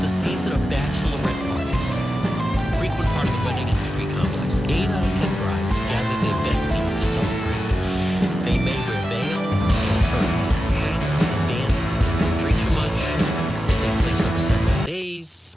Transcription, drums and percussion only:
0.24 snare loud
0.24 open hi-hat soft
0.56 kick medium
0.74 kick medium
0.74 open hi-hat soft
1.05 kick medium
1.23 snare loud
1.23 open hi-hat soft
1.65 snare soft
1.73 kick medium
1.73 open hi-hat soft
2.22 snare loud
2.22 open hi-hat soft
2.54 kick medium
2.73 kick medium
2.73 open hi-hat soft
3.04 kick medium
3.22 snare loud
3.22 open hi-hat soft
3.72 kick loud
3.72 open hi-hat soft
4.22 snare loud
4.22 open hi-hat soft
4.53 kick medium
4.71 kick medium
4.71 open hi-hat soft
5.03 kick medium
5.22 snare loud
5.22 open hi-hat medium
5.63 snare soft
5.71 kick loud
5.71 open hi-hat soft
6.21 snare loud
6.21 open hi-hat soft
6.52 kick medium
6.71 kick medium
6.71 open hi-hat soft
7.02 kick medium
7.21 snare loud
7.21 open hi-hat soft
7.71 kick loud
7.71 open hi-hat soft
8.21 snare loud
8.21 open hi-hat soft
8.52 kick medium
9.22 snare medium
9.52 mid tom medium
9.61 floor tom medium
9.70 kick loud
9.70 crash loud
9.70 crash medium
10.01 kick loud
10.19 snare loud
10.19 crash medium
10.51 kick loud
10.69 kick medium
10.69 crash medium
11.20 snare loud
11.20 crash medium
11.69 kick loud
11.69 crash medium
12.01 kick loud
12.19 snare loud
12.19 crash medium
12.51 kick loud
12.69 kick medium
12.69 crash medium
13.19 snare loud
13.19 crash medium
13.52 snare soft
13.69 kick loud
13.69 crash medium
14.00 kick loud
14.18 snare loud
14.18 crash medium
14.50 kick loud
14.68 kick loud
14.68 crash medium

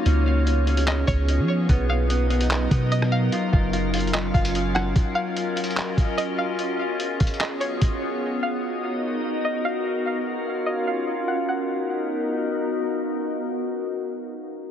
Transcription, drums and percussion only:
0.06 closed hi-hat medium
0.47 closed hi-hat medium
0.67 closed hi-hat soft
0.77 closed hi-hat medium
0.87 clap loud
0.87 closed hi-hat medium
1.08 kick medium
1.08 closed hi-hat medium
1.28 closed hi-hat medium
1.69 kick loud
1.69 closed hi-hat medium
2.10 closed hi-hat medium
2.30 closed hi-hat soft
2.41 closed hi-hat medium
2.51 clap loud
2.51 closed hi-hat medium
2.71 kick medium
2.71 closed hi-hat medium
2.92 closed hi-hat medium
3.02 cross-stick loud
3.32 closed hi-hat medium
3.53 kick loud
3.73 closed hi-hat medium
3.94 closed hi-hat medium
3.94 open hi-hat medium
4.00 closed hi-hat medium
4.07 closed hi-hat soft
4.14 clap loud
4.14 closed hi-hat medium
4.34 kick medium
4.34 closed hi-hat soft
4.45 closed hi-hat medium
4.55 closed hi-hat medium
4.76 cross-stick loud
4.96 kick loud
4.96 closed hi-hat medium
5.37 closed hi-hat medium
5.57 closed hi-hat medium
5.64 closed hi-hat medium
5.71 closed hi-hat soft
5.77 clap loud
5.77 closed hi-hat medium
5.98 kick medium
5.98 closed hi-hat medium
6.18 closed hi-hat medium
6.59 closed hi-hat medium
7.00 closed hi-hat medium
7.20 kick medium
7.20 closed hi-hat medium
7.27 closed hi-hat medium
7.34 closed hi-hat soft
7.40 clap loud
7.40 closed hi-hat medium
7.61 closed hi-hat medium
7.82 kick medium
7.82 closed hi-hat medium

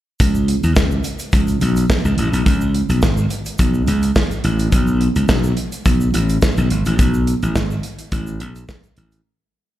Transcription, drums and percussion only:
0.20 kick loud
0.20 closed hi-hat loud
0.20 shaker medium
0.35 shaker medium
0.48 closed hi-hat medium
0.63 closed hi-hat soft
0.63 shaker soft
0.76 kick loud
0.76 snare loud
0.76 shaker medium
0.91 shaker medium
1.04 closed hi-hat medium
1.04 shaker soft
1.19 closed hi-hat medium
1.19 shaker medium
1.32 kick loud
1.32 closed hi-hat loud
1.32 shaker medium
1.47 closed hi-hat soft
1.47 shaker soft
1.61 closed hi-hat medium
1.61 shaker soft
1.76 closed hi-hat medium
1.76 shaker medium
1.90 kick loud
1.90 snare loud
1.90 shaker medium
2.05 shaker soft
2.18 closed hi-hat medium
2.33 closed hi-hat medium
2.33 shaker medium
2.46 kick loud
2.46 closed hi-hat loud
2.46 shaker medium
2.61 shaker medium
2.74 closed hi-hat medium
2.89 closed hi-hat soft
2.89 shaker soft
3.02 kick loud
3.02 snare loud
3.02 shaker medium
3.17 shaker medium
3.30 closed hi-hat medium
3.30 shaker soft
3.45 closed hi-hat medium
3.45 shaker medium
3.58 kick loud
3.58 closed hi-hat loud
3.58 shaker medium
3.74 shaker soft
3.87 closed hi-hat medium
3.87 shaker medium
4.02 closed hi-hat medium
4.02 shaker medium
4.15 kick loud
4.15 snare loud
4.15 shaker medium
4.31 closed hi-hat soft
4.31 shaker soft
4.44 closed hi-hat medium
4.59 closed hi-hat medium
4.59 shaker medium
4.72 kick loud
4.72 closed hi-hat loud
4.72 shaker medium
4.87 shaker medium
5.01 closed hi-hat medium
5.16 closed hi-hat soft
5.16 shaker soft
5.29 kick loud
5.29 snare loud
5.29 shaker medium
5.44 shaker medium
5.57 closed hi-hat medium
5.57 shaker soft
5.72 closed hi-hat medium
5.72 shaker medium
5.85 kick loud
5.85 closed hi-hat loud
5.85 shaker medium
6.01 shaker soft
6.14 closed hi-hat medium
6.14 shaker medium
6.29 closed hi-hat medium
6.29 shaker medium
6.42 kick loud
6.42 snare loud
6.42 shaker medium
6.57 closed hi-hat soft
6.57 shaker soft
6.70 closed hi-hat medium
6.85 closed hi-hat medium
6.85 shaker medium
6.99 kick loud
6.99 closed hi-hat loud
6.99 shaker medium
7.14 shaker medium
7.27 closed hi-hat medium
7.27 shaker soft
7.43 closed hi-hat soft
7.43 shaker soft
7.56 kick loud
7.56 snare loud
7.56 shaker medium
7.71 shaker soft
7.83 closed hi-hat medium
7.83 shaker soft
7.99 closed hi-hat medium
7.99 shaker medium
8.12 kick loud
8.12 closed hi-hat medium
8.12 shaker medium
8.27 shaker soft
8.40 closed hi-hat medium
8.40 shaker soft
8.56 closed hi-hat medium
8.56 shaker medium
8.68 kick loud
8.68 snare medium
8.68 shaker medium
8.84 closed hi-hat soft
8.84 shaker soft
8.96 closed hi-hat medium
8.96 shaker medium
9.12 closed hi-hat medium
9.12 shaker medium

